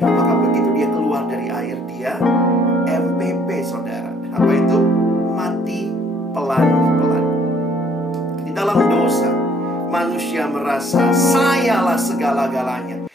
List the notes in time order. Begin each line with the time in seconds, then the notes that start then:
0.01 F3 A#3 C4
0.06 D#4 G#4
2.20 F3 A#3 C4
2.25 C#4 A#4
4.38 F3 A3 C4
4.43 E4 G4
6.57 E3 A#3 C4
6.61 D4 A4
8.75 F3 A#3 C4
8.79 D#4 G#4
10.93 F3 A#3 C4 C#4
10.99 A#4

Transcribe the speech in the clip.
Maka begitu dia keluar dari air dia MPP saudara. Apa itu? Mati pelan-pelan. Di dalam dosa manusia merasa sayalah segala-galanya.